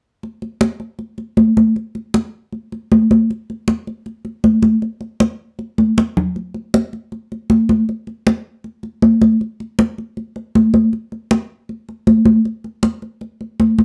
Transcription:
0.23 high conga soft
0.42 high conga soft
0.61 high conga medium
0.80 high conga soft
0.99 high conga soft
1.18 high conga soft
1.37 high conga medium
1.57 high conga medium
1.76 high conga soft
1.95 high conga soft
2.14 high conga medium
2.52 high conga soft
2.72 high conga soft
2.92 high conga medium
3.11 high conga medium
3.30 high conga soft
3.50 high conga soft
3.68 high conga medium
3.87 high conga soft
4.06 high conga soft
4.25 high conga soft
4.44 high conga medium
4.62 high conga medium
4.82 high conga soft
5.01 high conga soft
5.20 high conga medium
5.59 high conga soft
5.78 high conga medium
5.98 high conga medium
6.17 low conga medium
6.36 high conga soft
6.54 high conga soft
6.74 high conga medium
6.93 high conga soft
7.12 high conga soft
7.32 high conga soft
7.50 high conga medium
7.69 high conga medium
7.89 high conga soft
8.07 high conga soft
8.27 high conga medium
8.64 high conga soft
8.83 high conga soft
9.02 high conga medium
9.22 high conga medium
9.41 high conga soft
9.60 high conga soft
9.79 high conga medium
9.98 high conga soft
10.17 high conga soft
10.36 high conga soft
10.55 high conga medium
10.74 high conga medium
10.93 high conga soft
11.12 high conga soft
11.31 high conga medium
11.69 high conga soft
11.89 high conga soft
12.07 high conga medium
12.25 high conga medium
12.45 high conga soft
12.64 high conga soft
12.83 high conga medium
13.02 high conga soft
13.21 high conga soft
13.41 high conga soft
13.60 high conga medium
13.78 high conga medium

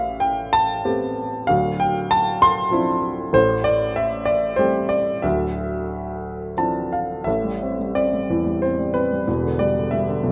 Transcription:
0.00 1.44 A1 medium
0.00 1.44 A2 medium
0.00 1.51 E5 medium
0.00 0.22 F5 medium
0.20 0.51 G5 medium
0.53 1.44 A5 loud
0.85 1.47 A3 medium
0.85 1.47 B3 soft
0.85 1.46 C4 soft
0.85 1.46 G4 medium
1.47 3.31 D1 medium
1.47 3.31 D2 medium
1.47 1.80 F5 medium
1.80 2.09 G5 medium
2.11 2.43 A5 loud
2.42 3.37 C6 loud
2.71 3.32 F3 medium
2.71 3.32 C4 medium
2.71 3.33 D4 soft
2.71 3.33 E4 medium
3.33 5.20 A1 medium
3.33 5.20 A2 medium
3.33 3.67 C5 loud
3.64 3.97 D5 loud
3.96 4.29 E5 loud
4.25 4.56 D5 medium
4.56 5.22 G3 medium
4.56 5.22 A3 medium
4.56 5.22 C4 medium
4.56 5.22 G4 medium
4.56 4.92 C5 medium
4.89 5.24 D5 medium
5.22 7.23 D1 medium
5.22 7.23 D2 medium
5.22 6.53 E5 medium
6.57 7.26 E3 soft
6.57 7.25 F3 soft
6.57 7.25 C4 soft
6.57 7.26 D4 soft
6.57 6.90 A5 medium
6.92 7.25 F5 medium
7.24 9.24 A1 medium
7.24 9.24 A2 medium
7.24 7.97 E5 medium
7.44 7.78 G3 soft
7.63 7.94 C4 soft
7.80 8.12 G3 soft
7.95 8.62 C4 medium
7.95 8.65 D5 medium
8.14 8.45 G3 soft
8.30 9.24 E2 medium
8.30 9.26 E3 medium
8.46 8.78 G3 medium
8.62 8.93 C4 soft
8.62 8.96 C5 medium
8.80 9.11 G3 soft
8.94 9.27 C4 soft
8.94 9.62 B4 medium
9.12 9.28 G3 soft
9.28 10.32 E1 medium
9.28 10.32 E2 medium
9.44 9.76 D3 medium
9.59 9.92 G3 medium
9.59 9.89 D5 medium
9.78 10.07 D3 medium
9.91 10.32 G3 medium
9.91 10.32 E5 medium
10.09 10.32 D3 medium
10.23 10.32 B1 medium
10.23 10.32 B2 medium

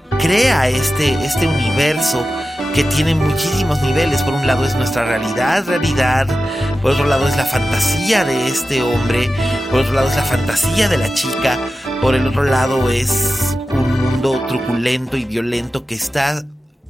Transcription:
0.11 0.25 G1 medium
0.11 0.56 G3 medium
0.11 0.56 D4 medium
0.11 0.56 F#4 medium
0.11 0.54 G4 medium
0.11 0.56 B4 medium
0.43 0.97 G1 medium
0.73 1.18 G3 medium
0.73 1.18 D4 medium
0.73 1.18 F#4 medium
0.73 0.95 G4 medium
0.73 1.18 B4 medium
0.73 1.09 D5 medium
1.03 1.18 F#1 medium
1.03 1.25 D4 medium
1.07 1.39 F#5 medium
1.35 1.49 G1 medium
1.35 1.80 F#3 medium
1.35 1.80 G3 medium
1.35 1.80 D4 medium
1.35 1.56 E4 medium
1.35 1.80 B4 medium
1.35 1.99 G5 loud
1.51 1.78 G1 medium
1.66 1.87 D4 medium
1.97 2.42 G3 medium
1.97 2.42 D4 medium
1.97 2.39 E4 medium
1.97 2.42 F#4 medium
1.97 2.42 B4 medium
1.97 2.61 F#5 medium
2.58 3.03 G3 medium
2.58 3.03 D4 medium
2.58 3.01 D4 medium
2.58 3.03 F#4 medium
2.58 3.03 B4 medium
2.58 3.19 E5 medium
2.75 3.02 G1 medium
3.06 3.19 G1 medium
3.20 3.35 G1 medium
3.20 3.65 G3 medium
3.20 3.65 D4 medium
3.20 3.65 F#4 medium
3.20 3.63 G4 medium
3.20 3.65 A4 medium
3.20 3.54 D5 medium
3.52 4.06 G1 medium
3.52 5.38 F#5 medium
3.82 4.27 G3 medium
3.82 4.27 D4 medium
3.82 4.27 F#4 medium
3.82 4.04 G4 medium
3.82 4.28 B4 medium
4.13 4.27 F#1 medium
4.13 4.35 D4 medium
4.44 4.58 G1 medium
4.44 4.89 G3 medium
4.44 4.89 D4 medium
4.44 4.66 E4 medium
4.44 4.89 F#4 medium
4.44 4.89 A4 medium
4.60 4.87 G1 medium
4.75 4.96 D4 medium
5.06 5.50 G3 medium
5.06 5.50 D4 medium
5.06 5.48 E4 medium
5.06 5.51 F#4 medium
5.06 5.51 B4 medium
5.67 6.12 G3 medium
5.67 6.10 D4 medium
5.67 6.12 D4 medium
5.67 6.12 F#4 medium
5.67 6.13 B4 medium
5.83 6.10 G1 medium
6.14 6.28 G1 medium
6.29 6.44 G1 medium
6.29 6.74 G3 medium
6.29 6.72 E4 medium
6.29 6.74 E4 medium
6.29 6.74 A4 medium
6.29 6.74 B4 medium
6.60 7.15 G1 medium
6.91 7.36 G3 medium
6.91 7.12 E4 medium
6.91 7.36 E4 medium
6.91 7.36 A4 medium
6.91 7.36 B4 medium
6.91 6.99 E5 medium
6.98 7.07 D5 medium
7.05 7.22 E5 medium
7.21 7.36 F#1 medium
7.21 7.44 D4 medium
7.21 7.54 F#5 medium
7.53 7.68 G1 medium
7.53 7.98 G3 medium
7.53 7.98 E4 medium
7.53 7.75 E4 medium
7.53 7.98 A4 medium
7.53 7.98 B4 medium
7.53 8.15 G5 loud
7.69 7.96 G1 medium
7.85 8.06 D4 medium
8.14 8.59 G3 medium
8.14 8.57 E4 medium
8.14 8.60 E4 medium
8.14 8.60 A4 medium
8.14 8.60 B4 medium
8.14 8.48 F#5 medium
8.47 9.09 E5 medium
8.76 9.21 G3 medium
8.76 9.19 D4 medium
8.76 9.21 E4 medium
8.76 9.21 A4 medium
8.76 9.22 B4 medium
8.94 9.20 G1 medium
9.08 9.39 D5 medium
9.24 9.37 G1 medium
9.38 9.53 G1 medium
9.38 9.84 G3 medium
9.38 9.81 E4 medium
9.38 9.84 E4 medium
9.38 9.84 A4 medium
9.38 9.84 B4 medium
9.38 9.68 E5 medium
9.71 10.25 G1 medium
9.71 10.04 D5 medium
10.00 10.45 G3 medium
10.00 10.45 E4 medium
10.00 10.22 E4 medium
10.00 10.45 A4 medium
10.00 10.45 B4 medium
10.00 10.35 F#5 medium
10.31 10.46 F#1 medium
10.31 10.53 D4 medium
10.31 12.18 E5 medium
10.62 10.77 G1 medium
10.62 11.07 G3 medium
10.62 11.07 E4 medium
10.62 10.84 E4 medium
10.62 11.07 A4 medium
10.62 11.07 B4 medium
10.80 11.06 G1 medium
10.94 11.15 D4 medium
11.23 11.68 G3 medium
11.23 11.68 E4 medium
11.23 11.67 E4 medium
11.23 11.68 A4 medium
11.23 11.69 D5 medium
11.84 12.29 G3 medium
11.84 12.29 D4 medium
11.84 12.30 E4 medium
11.84 12.30 A4 medium
11.84 12.30 D5 medium
12.02 12.29 G1 medium
12.34 12.47 G1 medium
12.47 12.62 G1 medium
12.47 12.92 G3 medium
12.47 12.92 D4 medium
12.47 12.92 F#4 medium
12.47 12.90 G4 medium
12.47 12.92 B4 medium
12.80 13.34 G1 medium
13.08 13.53 G3 medium
13.08 13.53 D4 medium
13.08 13.54 F#4 medium
13.08 13.31 G4 medium
13.08 13.54 B4 medium
13.41 13.54 F#1 medium
13.41 13.62 D4 medium
13.70 13.85 G1 medium
13.70 14.15 G3 medium
13.70 14.15 D4 medium
13.70 13.93 E4 medium
13.70 14.15 F#4 medium
13.70 14.15 B4 medium
13.87 14.14 G1 medium
14.02 14.24 D4 medium
14.31 14.77 G3 medium
14.31 14.77 D4 medium
14.31 14.76 E4 medium
14.31 14.77 F#4 medium
14.31 14.77 A4 medium

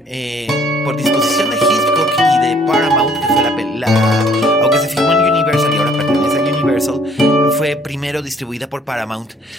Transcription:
0.48 1.03 D3 medium
0.48 1.01 C#5 medium
1.04 1.49 C#4 soft
1.04 1.50 D4 soft
1.04 1.50 F#4 soft
1.04 1.12 D5 medium
1.13 1.20 D5 medium
1.22 1.29 D5 medium
1.30 1.37 D5 medium
1.38 1.44 D5 medium
1.45 1.50 D5 soft
1.52 1.59 D5 medium
1.61 2.06 C#4 soft
1.61 2.06 D4 soft
1.61 2.06 F#4 soft
1.61 1.69 D5 medium
1.70 1.77 D5 medium
1.78 1.86 D5 medium
1.87 1.94 D5 medium
1.96 2.00 D5 medium
2.01 2.06 D5 medium
2.08 2.15 D5 medium
2.18 2.72 E3 medium
2.18 2.70 F#4 medium
2.73 3.18 D4 soft
2.73 3.18 E4 soft
2.73 2.81 G#4 medium
2.73 3.19 G#4 soft
2.82 2.89 G#4 soft
2.90 2.98 G#4 soft
2.99 3.06 G#4 soft
3.08 3.13 G#4 soft
3.15 3.21 G#4 soft
3.22 3.27 G#4 soft
3.28 3.74 D4 soft
3.28 3.74 E4 soft
3.28 3.35 G#4 soft
3.28 3.75 G#4 soft
3.36 3.43 G#4 medium
3.44 3.51 G#4 soft
3.86 4.40 A2 medium
3.86 3.94 C#5 medium
3.95 4.02 C#5 medium
4.03 4.10 C#5 medium
4.12 4.19 C#5 medium
4.20 4.25 C#5 medium
4.27 4.32 C#5 medium
4.33 4.39 C#5 medium
4.42 4.86 C#4 soft
4.42 4.86 G4 soft
4.42 4.86 A4 soft
4.42 4.70 D5 medium
4.72 4.79 E5 medium
4.96 5.41 C#4 soft
4.96 5.41 G4 soft
4.96 5.41 A4 soft
4.96 5.48 E5 loud
5.53 6.06 D3 medium
5.53 5.60 D5 medium
5.62 5.69 D5 soft
5.71 5.78 D5 medium
5.79 5.85 D5 soft
5.87 5.92 D5 soft
5.94 5.99 D5 soft
6.00 6.06 D5 soft
6.08 6.53 C#4 soft
6.08 6.53 D4 soft
6.08 6.53 F#4 soft
6.08 6.13 D5 soft
6.14 6.21 D5 soft
6.24 6.29 D5 soft
6.31 6.37 D5 soft
6.38 6.44 D5 soft
6.46 6.51 D5 soft
6.53 6.58 D5 medium
6.63 7.08 C#4 soft
6.63 7.08 D4 soft
6.63 7.08 F#4 soft
7.18 7.47 D3 soft
7.18 7.47 A3 soft
7.18 7.48 C#4 soft
7.18 7.48 F#4 soft
7.18 7.48 A4 soft
7.18 7.48 D5 medium

